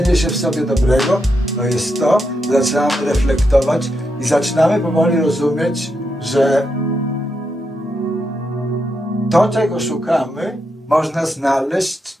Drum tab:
HH |xxxxxxxx|xxxxxxxx|--------|--------|
CP |----x---|----x---|--------|--------|
BD |o--o-o--|-----oo-|--------|--------|

HH |--------|--------|
CP |--------|--------|
BD |--------|--------|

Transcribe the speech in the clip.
niesie w sobie dobrego, to jest to, że zaczynamy reflektować i zaczynamy powoli rozumieć, że to, czego szukamy, można znaleźć,